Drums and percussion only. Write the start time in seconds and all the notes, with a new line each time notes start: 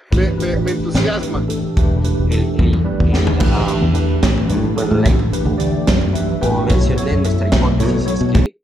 0.12 kick, closed hi-hat
0.40 closed hi-hat
0.67 closed hi-hat
0.95 snare, closed hi-hat
1.23 closed hi-hat
1.50 closed hi-hat
1.77 kick, closed hi-hat
2.04 closed hi-hat
2.31 closed hi-hat
2.59 kick, high tom
2.73 high tom
3.00 kick
3.14 snare
3.27 floor tom
3.40 kick, crash, high conga
3.55 low conga
3.68 closed hi-hat
3.95 closed hi-hat
4.23 kick, snare, closed hi-hat, high conga
4.38 low conga
4.49 closed hi-hat
4.65 low conga
4.78 closed hi-hat
5.05 kick, closed hi-hat, high conga
5.19 low conga
5.33 closed hi-hat
5.60 closed hi-hat, low conga
5.87 kick, snare, closed hi-hat, high conga
6.01 low conga
6.15 closed hi-hat
6.29 low conga
6.43 closed hi-hat
6.69 kick, closed hi-hat, high conga
6.97 closed hi-hat
7.24 closed hi-hat, low conga
7.52 kick, snare, closed hi-hat, high conga
7.80 closed hi-hat
7.94 low conga
8.08 closed hi-hat
8.35 kick, closed hi-hat, high conga, low conga